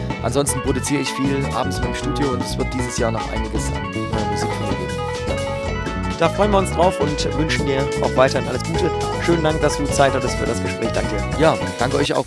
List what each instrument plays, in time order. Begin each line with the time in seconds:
Already playing: nylon-string guitar G#3 E4
0.00 low conga, maracas
0.10 nylon-string guitar E3 B3, clean electric guitar A4, snare, closed hi-hat, high conga, low conga, low agogo
0.19 fingered electric bass E1
0.28 closed hi-hat, maracas
0.39 low conga, maracas
0.47 fingered electric bass E1, clean electric guitar B4, nylon-string guitar B4, closed hi-hat, low agogo
0.57 clean electric guitar C#5
0.67 fingered electric bass F#1, nylon-string guitar F#2, clean electric guitar B4, kick, closed hi-hat, high conga, low conga, maracas
0.77 clean electric guitar A4
0.86 nylon-string guitar C#4, clean electric guitar F#4, closed hi-hat, low conga, low agogo
0.95 clean electric guitar A4, low conga, maracas
1.05 nylon-string guitar A3, clean electric guitar B4, closed hi-hat, low agogo, maracas
1.15 clean electric guitar C#5
1.25 fingered electric bass B1, nylon-string guitar F#3 C#4, clean electric guitar B4, snare, closed hi-hat, high conga, low conga, maracas
1.34 clean electric guitar A4
1.43 fingered electric bass D#2, clean electric guitar F#4, closed hi-hat, low agogo, maracas
1.53 clean electric guitar C#5, low conga
1.63 fingered electric bass F#2, nylon-string guitar F#4, clean electric guitar F#5, closed hi-hat, maracas
1.74 fingered electric bass A1
1.82 fingered electric bass B1, nylon-string guitar B2 D#3 B3 D#4, clean electric guitar B4, kick, closed hi-hat, high conga, low conga, low agogo, maracas
1.87 nylon-string guitar F#4
1.92 maracas
2.02 fingered electric bass B2, nylon-string guitar D#4, clean electric guitar G#4, closed hi-hat
2.12 low conga
2.21 nylon-string guitar B3, clean electric guitar D#5, closed hi-hat, low agogo, maracas
2.31 fingered electric bass F#2, low conga, maracas
2.40 nylon-string guitar D#3 D#4, snare, closed hi-hat, high conga, low conga, low agogo
2.50 fingered electric bass B1, maracas
2.60 clean electric guitar G#4, closed hi-hat, low conga, maracas
2.69 low conga
2.78 fingered electric bass B2, nylon-string guitar F#4, clean electric guitar B4, kick, closed hi-hat, low agogo
2.89 clean electric guitar C#5, maracas
2.98 fingered electric bass A1, nylon-string guitar A2, clean electric guitar B4, kick, closed hi-hat, high conga, low conga, maracas
3.08 clean electric guitar A4, maracas
3.17 nylon-string guitar C#4, clean electric guitar G#4, closed hi-hat, low agogo, maracas
3.26 clean electric guitar A4, low conga, maracas
3.36 nylon-string guitar A3, clean electric guitar B4, kick, closed hi-hat, low agogo, maracas
3.46 muted clean electric guitar stroke, low conga, maracas
3.54 fingered electric bass C#2, nylon-string guitar E3 C#4, clean electric guitar B4, snare, closed hi-hat, high conga, low conga
3.65 clean electric guitar A4, maracas
3.74 fingered electric bass F#1, clean electric guitar B4, closed hi-hat, low agogo, maracas
3.84 clean electric guitar C#5, low conga, maracas
3.93 fingered electric bass A2, nylon-string guitar E4, clean electric guitar C#5, closed hi-hat, maracas
4.03 fingered electric bass F1, maracas
4.12 fingered electric bass E1, nylon-string guitar E2 G#3 B3, steel-string acoustic guitar G#4, clean electric guitar B4, kick, closed hi-hat, high conga, low conga, low agogo, maracas
4.24 clean electric guitar G#4
4.32 nylon-string guitar B3, clean electric guitar B4, closed hi-hat
4.42 fingered electric bass G#1, clean electric guitar G#4, maracas
4.50 nylon-string guitar G#3, steel-string acoustic guitar B4, closed hi-hat, high conga, low agogo
4.61 clean electric guitar G#4, steel-string acoustic guitar C#5
4.70 fingered electric bass C#2, nylon-string guitar E3 G#4, clean electric guitar B4, steel-string acoustic guitar B4, snare, closed hi-hat, low conga, low agogo
4.88 fingered electric bass E1, clean electric guitar B4, closed hi-hat, high conga, maracas
4.98 clean electric guitar G#4, low conga, maracas
5.08 clean electric guitar B4, closed hi-hat, low agogo
5.18 fingered electric bass E1, clean electric guitar A4, low conga
5.27 fingered electric bass F#1, nylon-string guitar F#2 A3 C#4 F#4, steel-string acoustic guitar C#5, kick, closed hi-hat, high conga, low conga, maracas
5.37 clean electric guitar G#4
5.47 fingered electric bass F#1, nylon-string guitar C#4, closed hi-hat, low agogo
5.56 clean electric guitar A4, low conga, maracas
5.65 fingered electric bass F#1, nylon-string guitar A3, steel-string acoustic guitar E5, closed hi-hat, high conga, low conga, low agogo, maracas
5.75 clean electric guitar B4, low conga
5.85 nylon-string guitar F#3 F#4, clean electric guitar A4, snare, closed hi-hat, low conga, maracas
5.95 fingered electric bass F#2
6.03 clean electric guitar A4, closed hi-hat, high conga, low agogo, maracas
6.15 low conga
6.23 fingered electric bass A1, clean electric guitar G#4, steel-string acoustic guitar D#5, closed hi-hat
6.33 clean electric guitar A4
6.42 fingered electric bass B1, nylon-string guitar B2 B3 D#4 F#4, clean electric guitar B4, kick, closed hi-hat, high conga, low conga, low agogo, maracas
6.53 clean electric guitar G#4
6.62 nylon-string guitar D#4, clean electric guitar A4, closed hi-hat
6.71 fingered electric bass D#2, clean electric guitar G#4, low conga, maracas
6.81 nylon-string guitar B3, clean electric guitar B4, steel-string acoustic guitar C#5, closed hi-hat, high conga, low agogo, maracas
6.91 clean electric guitar A4
7.00 fingered electric bass F#2, nylon-string guitar D#3, clean electric guitar B4, steel-string acoustic guitar B4, snare, closed hi-hat, low conga, low agogo
7.11 low conga
7.19 fingered electric bass G#1, nylon-string guitar C#3, clean electric guitar B4, closed hi-hat, high conga, maracas
7.28 clean electric guitar G#4, low conga, maracas
7.38 clean electric guitar B4, closed hi-hat, low agogo
7.48 fingered electric bass B2, clean electric guitar A4, low conga
7.58 fingered electric bass A1, nylon-string guitar A2 A3 C#4 E4, steel-string acoustic guitar A4, kick, closed hi-hat, high conga, low conga, maracas
7.67 clean electric guitar G#4
7.77 fingered electric bass C#2, nylon-string guitar C#4, closed hi-hat, low agogo
7.87 clean electric guitar A4, low conga, maracas
7.96 fingered electric bass C#2, nylon-string guitar A3, closed hi-hat, high conga, low conga, low agogo, maracas
8.06 clean electric guitar B4, low conga
8.16 nylon-string guitar E3 E4, clean electric guitar A4, snare, closed hi-hat, low conga, maracas
8.25 fingered electric bass A1
8.35 clean electric guitar A4, closed hi-hat, high conga, low agogo, maracas
8.47 low conga
8.54 fingered electric bass A1, clean electric guitar G#4, closed hi-hat
8.65 clean electric guitar A4
8.73 fingered electric bass E1, nylon-string guitar E2 G#3 B3, steel-string acoustic guitar G#4, clean electric guitar B4, kick, closed hi-hat, high conga, low conga, low agogo, maracas
8.84 clean electric guitar G#4
8.94 nylon-string guitar B3, clean electric guitar B4, closed hi-hat
9.03 fingered electric bass G#1, clean electric guitar G#4, low conga
9.11 nylon-string guitar G#3, steel-string acoustic guitar B4, clean electric guitar B4, closed hi-hat, high conga, low agogo, maracas
9.22 clean electric guitar G#4
9.31 fingered electric bass C#2, clean electric guitar B4, steel-string acoustic guitar B4, snare, closed hi-hat, low conga, low agogo
9.50 fingered electric bass E1, clean electric guitar B4, closed hi-hat, high conga, maracas
9.60 clean electric guitar G#4, low conga, maracas
9.69 nylon-string guitar E2, clean electric guitar B4, closed hi-hat, low agogo
9.79 fingered electric bass E1, clean electric guitar A4, low conga
9.88 fingered electric bass F#1, nylon-string guitar F#2 A3 C#4 F#4, steel-string acoustic guitar C#5, kick, closed hi-hat, high conga, low conga, maracas
9.98 clean electric guitar G#4, low conga
10.08 fingered electric bass F#1, nylon-string guitar C#4, closed hi-hat, low agogo
10.17 clean electric guitar A4, low conga, maracas
10.26 fingered electric bass F#1, nylon-string guitar A3, steel-string acoustic guitar E5, closed hi-hat, high conga, low conga, low agogo, maracas
10.37 clean electric guitar B4, low conga
10.46 nylon-string guitar F#3 F#4, clean electric guitar A4, snare, closed hi-hat, low conga, maracas
10.54 fingered electric bass F#2
10.65 clean electric guitar A4, closed hi-hat, high conga, low agogo, maracas
10.74 low conga
10.84 fingered electric bass A1, clean electric guitar G#4, steel-string acoustic guitar D#5, closed hi-hat
10.95 clean electric guitar A4
11.03 fingered electric bass B1, nylon-string guitar B2 B3 D#4 F#4, clean electric guitar B4, kick, closed hi-hat, high conga, low conga, low agogo, maracas
11.13 clean electric guitar G#4, maracas
11.22 nylon-string guitar D#4, clean electric guitar F#4, closed hi-hat
11.32 fingered electric bass D#2, clean electric guitar G#4
11.41 nylon-string guitar B3, clean electric guitar B4, steel-string acoustic guitar C#5, closed hi-hat, high conga, low conga, low agogo
11.51 clean electric guitar A4, low conga
11.60 fingered electric bass F#2, nylon-string guitar D#3, clean electric guitar B4, steel-string acoustic guitar B4, snare, closed hi-hat, low conga, low agogo, maracas
11.80 fingered electric bass G#1, nylon-string guitar C#3, muted clean electric guitar stroke, closed hi-hat, high conga, maracas
11.90 clean electric guitar G#4, low conga
11.99 nylon-string guitar B2, clean electric guitar B4, snare, closed hi-hat, low agogo, maracas